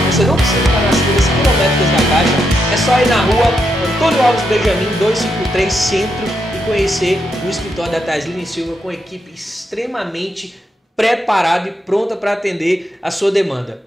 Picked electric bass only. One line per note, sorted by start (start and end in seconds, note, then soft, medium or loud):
0.00 0.10 F#1 loud
0.12 0.37 E1 medium
0.39 0.63 B1 loud
0.66 0.90 E1 loud
0.92 1.16 F#1 loud
1.18 1.43 E1 medium
1.45 1.94 D2 loud
1.99 2.23 E1 medium
2.26 2.49 F#1 loud
2.51 2.74 A1 medium
2.79 3.01 A1 medium
3.04 3.51 F#1 medium
3.58 3.81 F#1 medium
3.85 4.08 A1 medium
4.12 4.34 A2 medium
4.37 4.60 A1 medium
4.65 4.88 A1 medium
4.91 5.14 A1 medium
5.17 5.40 A1 medium
5.45 5.68 A1 medium
5.72 6.18 E1 medium
6.25 6.48 A1 medium
6.51 6.75 F#1 medium
6.79 7.02 E1 medium
7.05 7.28 E1 medium
7.32 7.79 D2 medium
7.86 8.09 D2 medium
8.12 8.36 E1 medium
8.39 8.62 E1 medium
8.66 8.89 F#1 medium
8.92 9.15 F#1 medium
9.18 9.42 F#1 medium
9.45 9.69 F#1 medium
9.74 9.97 F#1 medium
10.01 10.48 C#2 medium
10.55 10.78 F#1 medium
10.82 11.05 F#1 medium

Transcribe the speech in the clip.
Você não precisa ficar nas filas quilométricas da Caixa, é só ir na rua Antônio Alves Benjamin 253 Centro e conhecer o escritório da Tasline Silva com equipe extremamente preparado e pronta para atender a sua demanda.